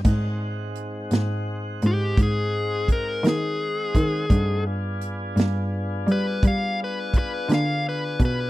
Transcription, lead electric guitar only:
X:1
M:12/8
L:1/8
Q:3/8=56
K:Ablyd
V:1 name="Lead electric guitar"
z4 z G A2 B A3- | A z4 =B f B B f B B |]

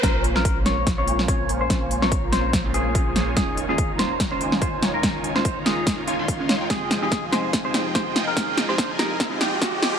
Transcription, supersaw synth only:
X:1
M:4/4
L:1/16
Q:"Swing 16ths" 1/4=144
K:Bbdor
V:1 name="Supersaw synth"
[B,Fcda]3 [B,Fcdb]6- [B,Fcdb] [B,Fcda]4 [B,Fcda]2 | [B,Fcd]3 [B,Fcdb]6- [B,Fcdb] [B,Fcda]4 [B,Fcda]2 | [E,EFda]3 [E,EFdb]6- [E,EFdb] [E,EFda]4 [E,EFda]2 | [E,EFda]3 [E,EFdb]6- [E,EFdb] [E,EFda] [E,EFdc']4 [E,EFdg] |
[Ae]3 [F,FAea]6- [F,FAea] [F,FAeg]4 [F,FAeg]2 | z3 [F,FAea]6- [F,FAea] [F,FAeg]4 [F,FAeg]2 |]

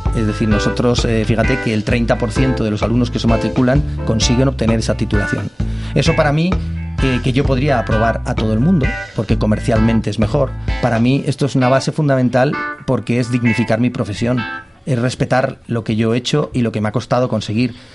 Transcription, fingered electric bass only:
X:1
M:4/4
L:1/16
Q:"Swing 16ths" 1/4=65
K:Am
V:1 name="Fingered electric bass" clef=bass
G,,,2 B,,,2 G,,,2 z2 A,,,2 B,,, z A,,,4 | D,,2 C,,2 B,,,2 z2 A,,,2 A,,, z E,,2 F,,,2 | G,,,2 B,,,2 G,,,2 z2 A,,,2 B,,, z A,,,4 | z16 |]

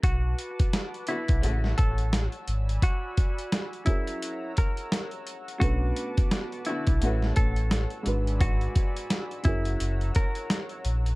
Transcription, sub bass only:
X:1
M:4/4
L:1/16
Q:"Swing 16ths" 1/4=86
K:Bdor
V:1 name="Sub bass" clef=bass
B,,,2 z4 z B,,, A,,,2 A,,,3 z G,,,2 | z16 | B,,,2 z4 z B,,, A,,,2 A,,,3 z G,,,2- | G,,,2 z4 F,,,2 F,,,2 z4 ^A,,,2 |]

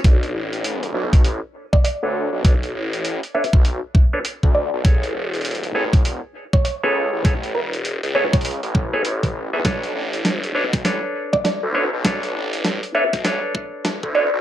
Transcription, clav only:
X:1
M:4/4
L:1/16
Q:"Swing 16ths" 1/4=100
K:Bdor
V:1 name="Clav"
[DBc]6 [DABc] z6 [DABc]3 | [DABc] z4 z [DABc] z4 [DABc] z4 | [GABc]6 [GABc] z6 [GABc]3 | [GABc] z4 z [GABc] z4 [GABc] z3 [GABe] |
[DABc]6 [DABc] z [DABc]6 [DABc] z | [DABc]6 [DABc] z [DABc]6 [DABc] z |]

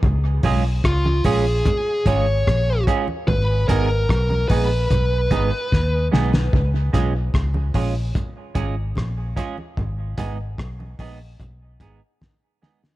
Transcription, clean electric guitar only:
X:1
M:4/4
L:1/16
Q:1/4=74
K:Dbmix
V:1 name="Clean electric guitar"
z2 [A,DFA] z3 [A,DFA] z3 [A,DFA] z3 [A,DFA] z | z2 [A,CEA] z3 [A,CEA] z3 [A,CEA] z3 [A,CEA] z | z2 [A,DFA] z3 [A,DFA] z3 [A,DFA] z3 [A,DFA] z | z2 [A,CEA] z3 [A,CEA] z3 [A,CEA] z3 [A,CEA] z |]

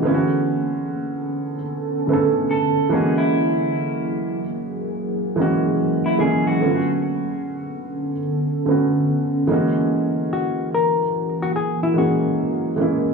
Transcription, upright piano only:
X:1
M:4/4
L:1/16
Q:"Swing 16ths" 1/4=73
K:Bdor
V:1 name="Upright piano"
[D,A,B,CEF]6- [D,A,B,CEF] z3 [C,D,A,B,CA]4 [E,G,^A,CF]2- | [E,G,^A,CF]4- [E,G,A,CF] z4 z [E,G,A,CF]4 [E,G,A,CE]2 | [D,A,B,C^EF]6- [D,A,B,CEF] z3 [D,A,B,CF]4 [=E,G,^A,CF]2- | [E,G,^A,CF]4- [E,G,A,CF] z4 z [E,G,A,CG]4 [E,G,A,CE]2 |]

